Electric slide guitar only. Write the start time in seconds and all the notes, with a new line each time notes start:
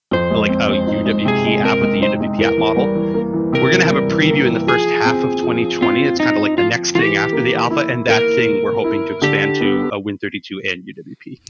0.13 C5
1.28 G#4
1.65 A#4
2.03 C5
2.41 A#4
3.55 A#4
4.68 G#4
5.82 F4
6.20 D#4
6.58 F4
6.95 G4
8.10 A#4
9.24 G4